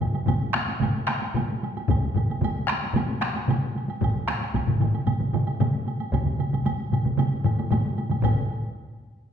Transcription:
0.00 taiko low-mid medium
0.00 taiko mid medium
0.00 taiko high soft
0.00 high woodblock soft
0.15 taiko high medium
0.15 high woodblock soft
0.26 taiko medium
0.26 taiko low-mid loud
0.26 taiko mid medium
0.26 taiko high medium
0.26 high woodblock medium
0.53 taiko rim medium
0.53 taiko high medium
0.53 high woodblock soft
0.68 taiko high medium
0.68 high woodblock soft
0.80 taiko low-mid medium
0.80 taiko mid medium
0.80 taiko high medium
0.80 high woodblock medium
1.07 taiko rim medium
1.07 taiko high medium
1.07 high woodblock soft
1.22 taiko high medium
1.22 high woodblock soft
1.34 taiko low-mid medium
1.34 taiko mid loud
1.34 taiko high medium
1.34 high woodblock soft
1.64 taiko high medium
1.64 high woodblock soft
1.77 taiko high medium
1.77 high woodblock soft
1.88 taiko loud
1.88 taiko low-mid loud
1.88 taiko mid loud
1.88 taiko high medium
1.88 high woodblock medium
2.14 taiko low-mid medium
2.14 taiko mid medium
2.14 taiko high medium
2.14 high woodblock soft
2.30 taiko high soft
2.30 high woodblock soft
2.41 taiko medium
2.41 taiko low-mid loud
2.41 taiko mid medium
2.41 taiko high medium
2.41 high woodblock medium
2.68 taiko rim medium
2.69 taiko rim medium
2.69 taiko high medium
2.69 high woodblock soft
2.83 taiko high soft
2.83 high woodblock soft
2.94 taiko low-mid loud
2.94 taiko mid medium
2.94 taiko high medium
2.94 high woodblock medium
3.21 taiko rim medium
3.21 taiko high soft
3.21 high woodblock soft
3.36 taiko high medium
3.36 high woodblock soft
3.48 taiko low-mid medium
3.48 taiko mid loud
3.48 taiko high medium
3.48 high woodblock soft
3.76 taiko high soft
3.76 high woodblock soft
3.88 taiko high soft
3.88 high woodblock soft
4.01 taiko medium
4.01 taiko low-mid loud
4.01 taiko mid medium
4.01 taiko high medium
4.01 high woodblock medium
4.28 taiko rim medium
4.28 taiko high soft
4.28 high woodblock soft
4.41 taiko high soft
4.41 high woodblock soft
4.54 taiko medium
4.54 taiko low-mid medium
4.54 taiko mid medium
4.54 taiko high medium
4.54 high woodblock soft
4.67 taiko low-mid medium
4.67 taiko mid medium
4.81 taiko low-mid loud
4.81 taiko mid medium
4.81 taiko high medium
4.81 high woodblock soft
4.95 taiko high soft
4.95 high woodblock soft
5.06 taiko low-mid medium
5.06 taiko mid medium
5.06 taiko high medium
5.06 high woodblock medium
5.20 taiko low-mid medium
5.20 taiko mid medium
5.34 taiko low-mid medium
5.34 taiko mid loud
5.34 taiko high soft
5.34 high woodblock soft
5.47 taiko high soft
5.47 high woodblock soft
5.60 taiko low-mid loud
5.60 taiko mid loud
5.60 taiko high medium
5.60 high woodblock soft
5.88 taiko high soft
5.88 high woodblock soft
6.00 taiko high soft
6.00 high woodblock soft
6.13 taiko loud
6.13 taiko low-mid medium
6.13 taiko mid medium
6.13 taiko high medium
6.13 high woodblock soft
6.26 taiko low-mid medium
6.26 taiko mid medium
6.39 taiko low-mid medium
6.39 taiko mid medium
6.39 taiko high soft
6.39 high woodblock soft
6.53 taiko low-mid medium
6.53 taiko mid medium
6.53 taiko high soft
6.53 high woodblock soft
6.66 taiko low-mid medium
6.66 taiko mid medium
6.66 taiko high medium
6.66 high woodblock medium
6.92 taiko low-mid medium
6.92 taiko mid medium
6.92 taiko high medium
6.92 high woodblock soft
7.05 taiko low-mid medium
7.05 taiko mid medium
7.05 taiko high soft
7.17 taiko low-mid medium
7.17 taiko mid loud
7.17 taiko high medium
7.17 high woodblock medium
7.44 taiko low-mid loud
7.44 taiko mid loud
7.44 taiko high medium
7.44 high woodblock soft
7.59 taiko high medium
7.59 high woodblock soft
7.71 taiko low-mid medium
7.71 taiko mid loud
7.71 taiko high medium
7.71 high woodblock soft
7.98 taiko high medium
7.98 high woodblock soft
8.10 taiko low-mid medium
8.10 taiko mid medium
8.10 taiko high medium
8.10 high woodblock soft
8.22 taiko medium
8.22 taiko low-mid loud
8.22 taiko mid loud
8.22 taiko high medium
8.22 high woodblock medium

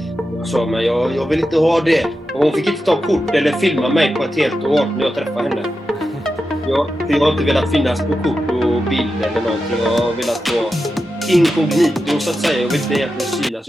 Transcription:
0.00 2.00 F3 medium
0.00 2.00 A#3 medium
0.00 2.00 F4 medium
0.00 2.00 D5 medium
0.06 2.02 G5 medium
0.19 cross-stick soft
0.55 cross-stick medium
1.05 cross-stick soft
1.43 cross-stick medium
1.92 cross-stick soft
2.04 5.97 G#3 medium
2.04 2.14 F4 medium
2.04 5.97 F4 medium
2.04 5.97 C5 medium
2.04 7.95 F5 medium
2.04 cross-stick soft
2.29 2.35 C5 medium
2.42 2.48 F4 medium
2.42 cross-stick medium
2.54 2.60 G4 medium
2.67 2.73 F4 loud
2.91 3.01 G#4 medium
2.91 cross-stick soft
3.03 3.10 F4 medium
3.28 3.35 F5 loud
3.28 cross-stick medium
3.53 3.63 F4 medium
3.78 3.84 C5 medium
3.78 cross-stick soft
3.91 3.97 F4 medium
4.03 4.09 G4 medium
4.15 4.21 F4 loud
4.15 cross-stick medium
4.40 4.49 G#4 medium
4.52 4.59 F4 medium
4.65 cross-stick soft
4.77 4.83 F5 loud
5.02 5.12 F4 medium
5.02 cross-stick medium
5.27 5.33 C5 medium
5.39 5.45 F4 medium
5.51 5.58 G4 medium
5.51 cross-stick medium
5.64 5.70 F4 loud
5.89 5.98 G#4 medium
5.89 cross-stick medium
6.01 9.94 F2 medium
6.01 9.94 G3 medium
6.01 9.94 D#4 medium
6.01 6.07 D#4 medium
6.01 9.94 A#4 medium
6.01 riser medium
6.26 6.32 D#5 loud
6.39 cross-stick soft
6.50 6.60 D#4 medium
6.75 6.82 A#4 medium
6.75 cross-stick medium
6.88 6.94 D#4 medium
7.00 7.07 F4 medium
7.13 7.19 D#4 loud
7.25 cross-stick soft
7.38 7.47 G4 medium
7.50 7.56 D#4 medium
7.63 cross-stick medium
7.74 7.81 D#5 loud
7.99 8.09 D#4 medium
7.99 9.96 G5 medium
8.12 cross-stick soft
8.24 8.31 A#4 medium
8.37 8.43 D#4 medium
8.49 8.55 F4 medium
8.49 cross-stick medium
8.62 8.68 D#4 loud
8.87 8.96 G4 medium
8.98 9.05 D#4 medium
8.98 cross-stick soft
9.23 9.30 D#5 loud
9.36 cross-stick medium
9.48 9.58 D#4 medium
9.73 9.79 A#4 medium
9.86 9.92 D#4 medium
9.86 cross-stick soft
9.98 13.49 G#3 medium
9.98 10.07 F4 medium
9.98 13.49 F4 medium
9.98 13.49 C5 medium
9.98 11.94 F5 medium
9.98 kick loud
9.98 closed hi-hat medium
9.98 riser medium
10.22 10.29 C5 medium
10.22 open hi-hat loud
10.35 10.41 F4 medium
10.35 closed hi-hat medium
10.47 10.54 G4 medium
10.47 kick loud
10.47 clap loud
10.47 closed hi-hat medium
10.60 10.66 F4 loud
10.72 open hi-hat loud
10.72 mid tom medium
10.85 10.94 G#4 medium
10.85 closed hi-hat medium
10.97 11.03 F4 medium
10.97 kick loud
10.97 closed hi-hat medium
11.22 11.28 F5 loud
11.22 open hi-hat loud
11.34 closed hi-hat medium
11.34 mid tom medium
11.46 11.56 F4 medium
11.46 kick loud
11.46 clap loud
11.46 closed hi-hat medium
11.71 11.78 C5 medium
11.71 open hi-hat loud
11.84 11.90 F4 medium
11.84 closed hi-hat medium
11.96 12.02 G4 medium
11.96 13.49 G5 medium
11.96 kick loud
11.96 closed hi-hat medium
12.09 12.15 F4 loud
12.09 clap soft
12.21 open hi-hat loud
12.34 12.43 G#4 medium
12.34 closed hi-hat medium
12.45 12.52 F4 medium
12.45 kick loud
12.45 clap loud
12.45 closed hi-hat medium
12.70 12.77 F5 loud
12.70 open hi-hat loud
12.70 mid tom medium
12.83 closed hi-hat medium
12.95 13.05 F4 medium
12.95 kick loud
12.95 closed hi-hat medium
13.20 13.26 C5 medium
13.20 open hi-hat loud
13.33 13.39 F4 medium
13.33 closed hi-hat medium
13.45 13.49 G4 medium
13.45 kick loud
13.45 clap loud
13.45 closed hi-hat medium

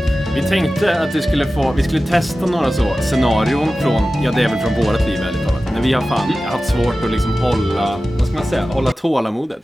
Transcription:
0.00 0.72 C#5 medium
0.07 0.23 D2 loud
0.07 kick loud
0.07 ride medium
0.26 0.40 D2 medium
0.26 0.89 F#3 medium
0.26 0.88 B3 medium
0.26 0.88 E4 medium
0.26 0.88 A4 medium
0.26 snare soft
0.26 ride medium
0.41 0.71 F#2 medium
0.41 hi-hat pedal medium
0.60 ride medium
0.76 1.40 D5 medium
0.76 snare loud
0.76 ride medium
0.94 1.56 F#3 medium
0.94 1.56 B3 medium
0.94 1.56 E4 medium
0.94 1.56 A4 medium
0.94 ride medium
1.10 snare soft
1.10 hi-hat pedal medium
1.28 1.41 D2 medium
1.28 kick medium
1.28 ride medium
1.43 1.59 C#2 medium
1.43 ride medium
1.62 2.24 F#3 medium
1.62 2.24 B3 medium
1.62 2.24 E4 medium
1.62 2.24 G#4 loud
1.62 muted fingered electric bass stroke soft
1.62 snare soft
1.62 ride medium
1.77 2.06 D2 medium
1.77 kick medium
1.77 hi-hat pedal medium
1.97 snare soft
1.97 ride medium
2.11 2.27 A1 medium
2.11 snare loud
2.11 ride medium
2.29 2.91 F#3 medium
2.29 2.91 B3 medium
2.29 2.91 E4 medium
2.29 2.91 B4 medium
2.29 ride medium
2.45 muted fingered electric bass stroke soft
2.45 hi-hat pedal medium
2.63 2.76 D2 medium
2.63 2.78 C5 medium
2.63 snare soft
2.63 ride medium
2.79 2.97 C#5 medium
2.79 kick loud
2.79 ride medium
2.97 3.26 C#2 medium
2.97 3.59 F#3 medium
2.97 3.59 B3 medium
2.97 3.59 E4 medium
2.97 3.59 A4 medium
2.97 3.13 D5 medium
2.97 snare soft
2.97 ride medium
3.13 3.31 E5 medium
3.13 snare soft
3.13 hi-hat pedal medium
3.31 3.72 D2 medium
3.31 3.46 F#5 medium
3.31 ride medium
3.46 3.64 G#5 medium
3.46 snare loud
3.46 ride medium
3.65 4.27 F#3 medium
3.65 4.27 B3 medium
3.65 4.27 E4 medium
3.65 4.27 B4 medium
3.65 3.81 C#5 medium
3.65 snare soft
3.65 ride medium
3.80 3.95 D3 medium
3.80 3.99 E5 medium
3.80 hi-hat pedal medium
3.98 4.14 A5 medium
3.98 kick medium
3.98 ride medium
4.13 4.29 D3 medium
4.13 4.33 G#5 medium
4.13 ride medium
4.32 4.45 D3 medium
4.32 4.94 F#3 medium
4.32 4.94 B3 medium
4.32 4.94 E4 medium
4.32 4.94 A4 medium
4.32 4.47 F#5 medium
4.32 snare soft
4.32 ride medium
4.47 4.65 E5 medium
4.47 hi-hat pedal medium
4.66 4.95 C#2 medium
4.66 4.81 D5 medium
4.66 snare soft
4.66 ride medium
4.82 5.46 C#5 medium
4.82 snare loud
4.82 ride medium
4.99 5.49 F#3 medium
4.99 5.49 B3 medium
4.99 5.49 E4 medium
4.99 5.49 A4 medium
4.99 kick medium
4.99 ride medium
5.15 hi-hat pedal medium
5.33 5.47 D2 medium
5.33 snare soft
5.33 ride medium
5.49 5.65 A#1 medium
5.49 kick loud
5.49 ride medium
5.66 5.81 A#1 medium
5.66 6.29 G3 loud
5.66 6.29 C4 medium
5.66 6.29 F4 loud
5.66 6.29 A4 loud
5.66 ride medium
5.82 6.11 D2 medium
5.82 hi-hat pedal medium
6.00 6.16 G#5 medium
6.00 ride medium
6.16 6.35 A5 medium
6.16 snare loud
6.16 ride medium
6.35 6.97 G3 medium
6.35 6.97 C4 medium
6.35 6.97 F4 medium
6.35 6.97 C5 medium
6.35 6.50 F5 medium
6.35 snare soft
6.35 ride medium
6.50 6.69 D5 medium
6.50 snare soft
6.50 hi-hat pedal medium
6.68 6.82 A#1 medium
6.68 6.84 A#4 medium
6.68 kick medium
6.68 ride medium
6.84 7.00 A1 medium
6.84 7.83 A4 medium
6.84 ride medium
7.02 7.64 G3 medium
7.02 7.65 C4 medium
7.02 7.65 F4 medium
7.02 7.65 A4 medium
7.02 muted fingered electric bass stroke soft
7.02 snare soft
7.02 ride medium
7.18 7.47 A#1 medium
7.18 kick medium
7.18 hi-hat pedal medium
7.37 snare soft
7.37 ride medium
7.52 7.68 F2 medium
7.52 snare loud
7.52 ride medium
7.70 8.32 G3 medium
7.70 8.32 C4 medium
7.70 8.32 F4 medium
7.70 8.32 A4 medium
7.70 ride medium
7.85 muted fingered electric bass stroke soft
7.85 hi-hat pedal medium
8.04 8.17 A#1 medium
8.04 ride medium
8.19 kick loud
8.19 ride medium
8.38 8.67 A1 medium
8.38 8.92 G3 medium
8.38 8.92 C4 medium
8.38 8.92 F4 medium
8.38 8.92 A4 loud
8.38 snare soft
8.38 ride medium
8.53 snare soft
8.53 hi-hat pedal medium
8.72 8.92 A#1 medium
8.72 ride medium
8.86 snare loud
8.86 ride medium

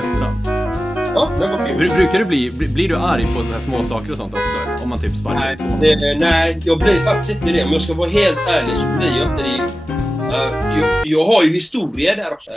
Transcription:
0.00 0.14 B3 medium
0.00 0.14 F4 medium
0.00 0.34 G#4 medium
0.00 0.14 A#4 medium
0.00 0.35 B4 medium
0.00 muted upright bass stroke soft
0.00 open hi-hat soft
0.13 0.73 G#1 medium
0.13 kick soft
0.13 open hi-hat soft
0.44 0.68 D#4 medium
0.44 0.67 F#4 medium
0.44 closed hi-hat medium
0.66 0.78 B3 medium
0.66 0.78 E4 medium
0.74 1.22 G#1 medium
0.74 0.95 C4 medium
0.74 0.95 F4 medium
0.74 kick soft
0.74 open hi-hat soft
0.95 1.09 D#4 medium
0.95 1.09 F#4 loud
1.05 1.18 C4 medium
1.05 1.18 F4 medium
1.05 closed hi-hat soft
1.16 1.30 C4 medium
1.16 1.29 D#4 medium
1.25 1.36 F#1 medium
1.25 1.41 F4 medium
1.25 open hi-hat soft
1.29 1.41 C#4 medium
1.36 1.96 D#2 medium
1.36 1.58 D#4 medium
1.36 1.57 F#4 medium
1.36 kick soft
1.36 open hi-hat soft
1.58 1.69 F#3 medium
1.58 1.65 A#3 medium
1.68 1.86 F#3 soft
1.68 1.86 C4 medium
1.68 1.86 F4 medium
1.68 closed hi-hat medium
1.87 2.17 F#4 medium
1.87 2.18 A#4 medium
1.87 snare medium
1.87 ride medium
1.99 2.58 D#2 medium
2.20 2.26 D#4 soft
2.20 2.25 F#4 soft
2.30 closed hi-hat soft
2.50 open hi-hat soft
2.61 3.20 G#1 medium
2.61 kick soft
2.61 open hi-hat soft
2.92 3.23 F#3 soft
2.92 3.23 C4 medium
2.92 3.22 F4 medium
3.11 snare medium
3.23 3.81 C#2 medium
3.23 3.69 B3 medium
3.23 3.70 F4 medium
3.23 3.70 A#4 medium
3.23 kick medium
3.23 crash medium
3.53 closed hi-hat soft
3.73 3.84 B3 medium
3.73 3.84 F4 medium
3.73 3.84 A#4 medium
3.83 4.42 G#1 medium
3.83 kick soft
3.83 open hi-hat soft
4.15 closed hi-hat soft
4.34 4.63 G#4 medium
4.34 4.64 B4 medium
4.34 open hi-hat soft
4.45 4.92 D2 medium
4.45 kick soft
4.45 open hi-hat soft
4.66 4.76 F4 medium
4.66 4.77 G#4 medium
4.77 closed hi-hat soft
4.95 5.06 D#2 medium
4.95 open hi-hat soft
5.08 5.36 G#1 medium
5.08 kick soft
5.08 open hi-hat soft
5.28 5.38 D3 medium
5.28 5.38 B3 medium
5.28 5.38 F4 medium
5.28 5.38 G#4 medium
5.37 5.67 D#2 medium
5.37 closed hi-hat medium
5.58 5.98 F#3 medium
5.58 5.99 C4 medium
5.58 5.99 F4 medium
5.58 open hi-hat soft
5.69 6.16 G#1 medium
5.69 kick soft
5.69 open hi-hat soft
5.99 closed hi-hat soft
6.19 6.30 F#3 medium
6.19 6.30 C4 medium
6.19 6.31 F4 medium
6.19 muted upright bass stroke soft
6.19 open hi-hat soft
6.30 6.89 D#2 medium
6.30 kick soft
6.30 open hi-hat soft
6.61 closed hi-hat medium
6.80 6.91 F#3 medium
6.80 6.91 C4 medium
6.80 6.92 F4 medium
6.80 7.09 F#4 medium
6.80 7.10 A#4 medium
6.80 kick medium
6.80 ride medium
6.92 7.39 C2 medium
7.11 7.22 F4 medium
7.11 7.19 G#4 medium
7.23 closed hi-hat soft
7.41 7.53 D#2 medium
7.41 7.82 F#3 medium
7.41 7.82 C4 medium
7.41 7.82 F4 medium
7.41 open hi-hat soft
7.53 8.12 D#2 medium
7.53 kick soft
7.53 open hi-hat soft
7.84 closed hi-hat soft
8.04 open hi-hat soft
8.15 8.73 A#1 medium
8.15 8.33 A#4 medium
8.15 8.33 C#5 medium
8.15 kick soft
8.15 open hi-hat soft
8.35 8.48 G#4 medium
8.35 8.48 C5 medium
8.46 8.68 F4 medium
8.46 8.68 A#4 medium
8.46 closed hi-hat soft
8.65 9.06 G#3 medium
8.65 9.06 C#4 medium
8.65 9.06 F4 medium
8.65 8.78 F4 medium
8.65 8.79 A4 medium
8.65 open hi-hat soft
8.76 9.35 F1 medium
8.76 8.99 F4 medium
8.76 8.99 G#4 medium
8.76 kick soft
8.76 open hi-hat soft
8.97 9.09 D#4 medium
8.97 9.12 F#4 medium
9.07 9.27 C#4 medium
9.07 9.29 F4 medium
9.07 snare soft
9.07 closed hi-hat soft
9.26 9.39 C4 medium
9.26 9.40 D#4 medium
9.26 kick soft
9.37 9.96 D#2 medium
9.37 9.57 A#3 medium
9.37 9.57 C#4 medium
9.37 kick soft
9.37 open hi-hat soft
9.48 snare soft
9.57 9.68 C#4 medium
9.57 9.65 F4 medium
9.57 snare soft
9.68 closed hi-hat soft
9.87 10.28 D#3 medium
9.87 10.28 C#4 medium
9.87 10.29 G4 medium
9.87 10.29 C5 medium
9.87 open hi-hat soft
9.99 10.28 A#1 medium
9.99 kick soft
9.99 open hi-hat soft
10.18 10.34 D#4 medium
10.18 10.34 G4 medium
10.29 10.58 A#1 medium
10.29 10.50 G4 medium
10.29 10.50 A#4 medium
10.29 closed hi-hat soft
10.49 10.64 D#4 medium
10.49 10.64 G4 medium
10.49 open hi-hat soft
10.61 10.89 G#1 medium
10.61 10.80 F4 medium
10.61 10.81 G#4 medium
10.61 kick soft
10.61 open hi-hat soft
10.81 11.04 F#4 medium
10.81 11.04 A#4 loud
10.91 11.04 F#1 medium
10.91 closed hi-hat soft

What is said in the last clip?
efterhand. Ja, men vad kul. Bru- Brukar du bli, blir du arg på så här små saker och sånt också eller? Om man typ sparkar i Nej, tån sånt. det, nej, jag blir faktiskt inte det. Om jag ska vara helt ärlig så blir jag inte det. Uh, jag, jag har ju historia där också.